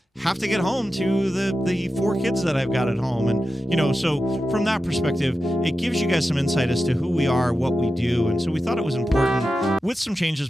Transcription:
0.16 4.61 C2 medium
0.46 0.68 G3 soft
0.46 0.68 E4 soft
0.96 1.18 G3 soft
0.96 1.19 E4 soft
1.47 1.69 G3 soft
1.47 1.69 E4 soft
1.94 2.18 G3 soft
1.94 2.15 E4 soft
2.16 2.42 G3 soft
2.16 2.40 E4 soft
2.65 2.91 G3 soft
2.65 2.90 E4 soft
3.17 3.41 G3 soft
3.17 3.41 E4 soft
3.69 3.92 G3 medium
3.69 3.92 E4 soft
4.17 4.39 G3 medium
4.17 4.38 E4 medium
4.38 4.63 G3 soft
4.38 4.63 E4 soft
4.64 8.93 F2 medium
4.90 5.15 G#3 medium
4.90 5.14 F4 soft
5.41 5.66 G#3 medium
5.41 5.65 F4 medium
5.92 6.16 G#3 medium
5.92 6.16 F4 soft
6.43 6.65 G#3 soft
6.43 6.64 F4 medium
6.65 6.89 G#3 soft
6.65 6.88 F4 soft
7.15 7.39 G#3 soft
7.15 7.39 F4 soft
7.66 7.89 G#3 medium
7.66 7.89 F4 soft
8.16 8.40 G#3 soft
8.16 8.39 F4 soft
8.65 8.88 G#3 soft
8.65 8.87 F4 soft
8.87 9.11 G#3 soft
8.87 9.09 F4 soft
9.09 9.38 C2 medium
9.09 9.23 G3 medium
9.09 9.21 E4 medium
9.09 kick medium
9.15 9.39 E4 medium
9.15 9.38 G4 medium
9.25 snare soft
9.36 9.48 G3 soft
9.36 9.46 E4 soft
9.36 snare soft
9.42 9.69 C#4 medium
9.42 9.64 F4 medium
9.59 9.79 G2 medium
9.59 9.73 G3 medium
9.59 9.70 E4 soft
9.59 9.79 G4 medium
9.59 snare soft
9.68 9.79 E4 medium

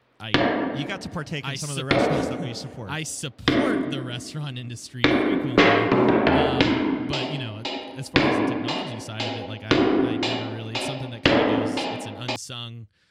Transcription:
0.34 kick medium
1.91 kick medium
3.48 kick medium
5.04 kick medium
5.58 snare soft
5.92 high tom soft
6.09 mid tom soft
6.27 mid tom soft
6.61 kick medium
6.61 closed hi-hat soft
7.13 closed hi-hat soft
7.65 closed hi-hat soft
8.16 kick medium
8.16 closed hi-hat soft
8.68 closed hi-hat soft
9.20 closed hi-hat soft
9.71 kick medium
9.71 closed hi-hat soft
10.23 closed hi-hat soft
10.75 closed hi-hat soft
11.25 kick medium
11.25 closed hi-hat soft
11.77 closed hi-hat soft
12.28 closed hi-hat soft

